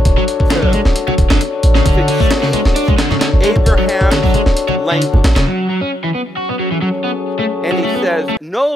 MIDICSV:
0, 0, Header, 1, 6, 480
1, 0, Start_track
1, 0, Key_signature, 3, "minor"
1, 0, Tempo, 451128
1, 57, Time_signature, 4, 2, 24, 8
1, 8907, End_track
2, 0, Start_track
2, 0, Title_t, "Analog synth pad"
2, 0, Program_c, 0, 89
2, 5816, Note_on_c, 0, 66, 68
2, 5817, Note_on_c, 0, 80, 66
2, 5818, Note_on_c, 0, 73, 80
2, 8907, Note_off_c, 0, 66, 0
2, 8907, Note_off_c, 0, 73, 0
2, 8907, Note_off_c, 0, 80, 0
2, 8907, End_track
3, 0, Start_track
3, 0, Title_t, "Brass ensemble"
3, 0, Program_c, 1, 61
3, 0, Note_on_c, 1, 62, 82
3, 0, Note_on_c, 1, 66, 76
3, 0, Note_on_c, 1, 69, 76
3, 0, Note_on_c, 1, 73, 93
3, 1355, Note_off_c, 1, 62, 0
3, 1355, Note_off_c, 1, 66, 0
3, 1355, Note_off_c, 1, 69, 0
3, 1355, Note_off_c, 1, 73, 0
3, 1382, Note_on_c, 1, 62, 86
3, 1382, Note_on_c, 1, 69, 81
3, 1382, Note_on_c, 1, 73, 95
3, 1383, Note_on_c, 1, 66, 80
3, 3149, Note_off_c, 1, 62, 0
3, 3149, Note_off_c, 1, 66, 0
3, 3149, Note_off_c, 1, 69, 0
3, 3149, Note_off_c, 1, 73, 0
3, 3176, Note_on_c, 1, 69, 78
3, 3176, Note_on_c, 1, 73, 93
3, 3177, Note_on_c, 1, 62, 88
3, 3177, Note_on_c, 1, 66, 79
3, 5194, Note_off_c, 1, 62, 0
3, 5194, Note_off_c, 1, 66, 0
3, 5194, Note_off_c, 1, 69, 0
3, 5194, Note_off_c, 1, 73, 0
3, 5222, Note_on_c, 1, 62, 79
3, 5223, Note_on_c, 1, 69, 73
3, 5223, Note_on_c, 1, 73, 87
3, 5224, Note_on_c, 1, 66, 70
3, 5803, Note_off_c, 1, 62, 0
3, 5803, Note_off_c, 1, 66, 0
3, 5803, Note_off_c, 1, 69, 0
3, 5803, Note_off_c, 1, 73, 0
3, 7016, Note_on_c, 1, 66, 75
3, 7017, Note_on_c, 1, 68, 70
3, 7017, Note_on_c, 1, 69, 69
3, 7017, Note_on_c, 1, 73, 83
3, 8907, Note_off_c, 1, 66, 0
3, 8907, Note_off_c, 1, 68, 0
3, 8907, Note_off_c, 1, 69, 0
3, 8907, Note_off_c, 1, 73, 0
3, 8907, End_track
4, 0, Start_track
4, 0, Title_t, "Overdriven electric guitar"
4, 0, Program_c, 2, 29
4, 186, Note_on_c, 2, 54, 96
4, 242, Note_off_c, 2, 54, 0
4, 540, Note_on_c, 2, 50, 100
4, 603, Note_off_c, 2, 50, 0
4, 667, Note_on_c, 2, 54, 94
4, 760, Note_off_c, 2, 54, 0
4, 781, Note_on_c, 2, 56, 74
4, 844, Note_off_c, 2, 56, 0
4, 1149, Note_on_c, 2, 54, 97
4, 1203, Note_off_c, 2, 54, 0
4, 1388, Note_on_c, 2, 50, 73
4, 1493, Note_off_c, 2, 50, 0
4, 1867, Note_on_c, 2, 49, 101
4, 1973, Note_off_c, 2, 49, 0
4, 1980, Note_on_c, 2, 50, 81
4, 2207, Note_off_c, 2, 50, 0
4, 2221, Note_on_c, 2, 50, 73
4, 2326, Note_off_c, 2, 50, 0
4, 2345, Note_on_c, 2, 57, 101
4, 2439, Note_off_c, 2, 57, 0
4, 2585, Note_on_c, 2, 49, 99
4, 2641, Note_off_c, 2, 49, 0
4, 2699, Note_on_c, 2, 56, 75
4, 2762, Note_off_c, 2, 56, 0
4, 2939, Note_on_c, 2, 62, 79
4, 3053, Note_off_c, 2, 62, 0
4, 3067, Note_on_c, 2, 56, 77
4, 3123, Note_off_c, 2, 56, 0
4, 3180, Note_on_c, 2, 50, 78
4, 3286, Note_off_c, 2, 50, 0
4, 3307, Note_on_c, 2, 49, 75
4, 3362, Note_off_c, 2, 49, 0
4, 3419, Note_on_c, 2, 50, 98
4, 3482, Note_off_c, 2, 50, 0
4, 3662, Note_on_c, 2, 56, 76
4, 3724, Note_off_c, 2, 56, 0
4, 4029, Note_on_c, 2, 54, 98
4, 4083, Note_off_c, 2, 54, 0
4, 4380, Note_on_c, 2, 50, 96
4, 4443, Note_off_c, 2, 50, 0
4, 4506, Note_on_c, 2, 54, 96
4, 4599, Note_off_c, 2, 54, 0
4, 4620, Note_on_c, 2, 56, 76
4, 4683, Note_off_c, 2, 56, 0
4, 4984, Note_on_c, 2, 54, 100
4, 5041, Note_off_c, 2, 54, 0
4, 5226, Note_on_c, 2, 50, 75
4, 5332, Note_off_c, 2, 50, 0
4, 5707, Note_on_c, 2, 49, 100
4, 5812, Note_off_c, 2, 49, 0
4, 5817, Note_on_c, 2, 54, 69
4, 6043, Note_off_c, 2, 54, 0
4, 6056, Note_on_c, 2, 54, 66
4, 6164, Note_off_c, 2, 54, 0
4, 6183, Note_on_c, 2, 61, 89
4, 6278, Note_off_c, 2, 61, 0
4, 6425, Note_on_c, 2, 52, 88
4, 6481, Note_off_c, 2, 52, 0
4, 6538, Note_on_c, 2, 59, 67
4, 6602, Note_off_c, 2, 59, 0
4, 6775, Note_on_c, 2, 66, 70
4, 6892, Note_off_c, 2, 66, 0
4, 6905, Note_on_c, 2, 59, 66
4, 6961, Note_off_c, 2, 59, 0
4, 7013, Note_on_c, 2, 54, 66
4, 7122, Note_off_c, 2, 54, 0
4, 7142, Note_on_c, 2, 52, 63
4, 7200, Note_off_c, 2, 52, 0
4, 7254, Note_on_c, 2, 54, 89
4, 7320, Note_off_c, 2, 54, 0
4, 7493, Note_on_c, 2, 59, 67
4, 7559, Note_off_c, 2, 59, 0
4, 7864, Note_on_c, 2, 57, 84
4, 7921, Note_off_c, 2, 57, 0
4, 8213, Note_on_c, 2, 54, 86
4, 8279, Note_off_c, 2, 54, 0
4, 8340, Note_on_c, 2, 57, 88
4, 8437, Note_off_c, 2, 57, 0
4, 8456, Note_on_c, 2, 59, 65
4, 8521, Note_off_c, 2, 59, 0
4, 8823, Note_on_c, 2, 57, 86
4, 8880, Note_off_c, 2, 57, 0
4, 8907, End_track
5, 0, Start_track
5, 0, Title_t, "808-style bass"
5, 0, Program_c, 3, 38
5, 56, Note_on_c, 3, 26, 100
5, 153, Note_off_c, 3, 26, 0
5, 906, Note_on_c, 3, 26, 78
5, 990, Note_off_c, 3, 26, 0
5, 1256, Note_on_c, 3, 26, 101
5, 1353, Note_off_c, 3, 26, 0
5, 1384, Note_on_c, 3, 30, 99
5, 1469, Note_off_c, 3, 30, 0
5, 1737, Note_on_c, 3, 33, 99
5, 1922, Note_off_c, 3, 33, 0
5, 1976, Note_on_c, 3, 26, 101
5, 2073, Note_off_c, 3, 26, 0
5, 2821, Note_on_c, 3, 26, 77
5, 2907, Note_off_c, 3, 26, 0
5, 3545, Note_on_c, 3, 30, 97
5, 3629, Note_off_c, 3, 30, 0
5, 3895, Note_on_c, 3, 26, 102
5, 3992, Note_off_c, 3, 26, 0
5, 4744, Note_on_c, 3, 26, 81
5, 4829, Note_off_c, 3, 26, 0
5, 5462, Note_on_c, 3, 30, 97
5, 5548, Note_off_c, 3, 30, 0
5, 5574, Note_on_c, 3, 33, 90
5, 5672, Note_off_c, 3, 33, 0
5, 5700, Note_on_c, 3, 26, 86
5, 5787, Note_off_c, 3, 26, 0
5, 8907, End_track
6, 0, Start_track
6, 0, Title_t, "Drums"
6, 56, Note_on_c, 9, 42, 85
6, 57, Note_on_c, 9, 36, 110
6, 162, Note_off_c, 9, 42, 0
6, 164, Note_off_c, 9, 36, 0
6, 297, Note_on_c, 9, 42, 67
6, 404, Note_off_c, 9, 42, 0
6, 425, Note_on_c, 9, 36, 95
6, 531, Note_off_c, 9, 36, 0
6, 536, Note_on_c, 9, 38, 114
6, 536, Note_on_c, 9, 42, 88
6, 642, Note_off_c, 9, 38, 0
6, 642, Note_off_c, 9, 42, 0
6, 664, Note_on_c, 9, 36, 91
6, 771, Note_off_c, 9, 36, 0
6, 774, Note_on_c, 9, 63, 59
6, 777, Note_on_c, 9, 42, 66
6, 881, Note_off_c, 9, 63, 0
6, 883, Note_off_c, 9, 42, 0
6, 907, Note_on_c, 9, 38, 50
6, 1013, Note_off_c, 9, 38, 0
6, 1018, Note_on_c, 9, 42, 85
6, 1124, Note_off_c, 9, 42, 0
6, 1145, Note_on_c, 9, 63, 65
6, 1251, Note_off_c, 9, 63, 0
6, 1257, Note_on_c, 9, 36, 92
6, 1257, Note_on_c, 9, 42, 68
6, 1363, Note_off_c, 9, 36, 0
6, 1364, Note_off_c, 9, 42, 0
6, 1386, Note_on_c, 9, 38, 115
6, 1492, Note_off_c, 9, 38, 0
6, 1499, Note_on_c, 9, 42, 89
6, 1605, Note_off_c, 9, 42, 0
6, 1736, Note_on_c, 9, 42, 67
6, 1843, Note_off_c, 9, 42, 0
6, 1864, Note_on_c, 9, 38, 52
6, 1970, Note_off_c, 9, 38, 0
6, 1975, Note_on_c, 9, 36, 109
6, 1975, Note_on_c, 9, 42, 87
6, 2082, Note_off_c, 9, 36, 0
6, 2082, Note_off_c, 9, 42, 0
6, 2214, Note_on_c, 9, 42, 68
6, 2320, Note_off_c, 9, 42, 0
6, 2343, Note_on_c, 9, 36, 95
6, 2449, Note_off_c, 9, 36, 0
6, 2453, Note_on_c, 9, 38, 118
6, 2453, Note_on_c, 9, 42, 88
6, 2560, Note_off_c, 9, 38, 0
6, 2560, Note_off_c, 9, 42, 0
6, 2582, Note_on_c, 9, 38, 43
6, 2688, Note_off_c, 9, 38, 0
6, 2694, Note_on_c, 9, 42, 67
6, 2696, Note_on_c, 9, 63, 59
6, 2800, Note_off_c, 9, 42, 0
6, 2803, Note_off_c, 9, 63, 0
6, 2824, Note_on_c, 9, 38, 57
6, 2930, Note_off_c, 9, 38, 0
6, 2937, Note_on_c, 9, 42, 86
6, 3043, Note_off_c, 9, 42, 0
6, 3063, Note_on_c, 9, 63, 57
6, 3064, Note_on_c, 9, 36, 96
6, 3169, Note_off_c, 9, 63, 0
6, 3170, Note_off_c, 9, 36, 0
6, 3176, Note_on_c, 9, 38, 106
6, 3176, Note_on_c, 9, 42, 80
6, 3282, Note_off_c, 9, 38, 0
6, 3282, Note_off_c, 9, 42, 0
6, 3304, Note_on_c, 9, 38, 38
6, 3308, Note_on_c, 9, 64, 77
6, 3410, Note_off_c, 9, 38, 0
6, 3414, Note_off_c, 9, 64, 0
6, 3416, Note_on_c, 9, 38, 117
6, 3416, Note_on_c, 9, 42, 90
6, 3522, Note_off_c, 9, 38, 0
6, 3522, Note_off_c, 9, 42, 0
6, 3656, Note_on_c, 9, 42, 69
6, 3762, Note_off_c, 9, 42, 0
6, 3784, Note_on_c, 9, 36, 95
6, 3790, Note_on_c, 9, 64, 69
6, 3891, Note_off_c, 9, 36, 0
6, 3896, Note_off_c, 9, 64, 0
6, 3896, Note_on_c, 9, 36, 107
6, 3896, Note_on_c, 9, 42, 86
6, 4002, Note_off_c, 9, 42, 0
6, 4003, Note_off_c, 9, 36, 0
6, 4137, Note_on_c, 9, 42, 67
6, 4243, Note_off_c, 9, 42, 0
6, 4265, Note_on_c, 9, 36, 94
6, 4371, Note_off_c, 9, 36, 0
6, 4378, Note_on_c, 9, 38, 119
6, 4378, Note_on_c, 9, 42, 90
6, 4485, Note_off_c, 9, 38, 0
6, 4485, Note_off_c, 9, 42, 0
6, 4505, Note_on_c, 9, 36, 94
6, 4611, Note_off_c, 9, 36, 0
6, 4619, Note_on_c, 9, 42, 67
6, 4619, Note_on_c, 9, 63, 60
6, 4725, Note_off_c, 9, 42, 0
6, 4726, Note_off_c, 9, 63, 0
6, 4746, Note_on_c, 9, 38, 49
6, 4852, Note_off_c, 9, 38, 0
6, 4858, Note_on_c, 9, 42, 88
6, 4965, Note_off_c, 9, 42, 0
6, 4983, Note_on_c, 9, 63, 61
6, 5089, Note_off_c, 9, 63, 0
6, 5337, Note_on_c, 9, 42, 88
6, 5444, Note_off_c, 9, 42, 0
6, 5464, Note_on_c, 9, 64, 74
6, 5571, Note_off_c, 9, 64, 0
6, 5578, Note_on_c, 9, 38, 106
6, 5578, Note_on_c, 9, 42, 79
6, 5685, Note_off_c, 9, 38, 0
6, 5685, Note_off_c, 9, 42, 0
6, 5705, Note_on_c, 9, 38, 105
6, 5705, Note_on_c, 9, 42, 78
6, 5811, Note_off_c, 9, 38, 0
6, 5811, Note_off_c, 9, 42, 0
6, 8907, End_track
0, 0, End_of_file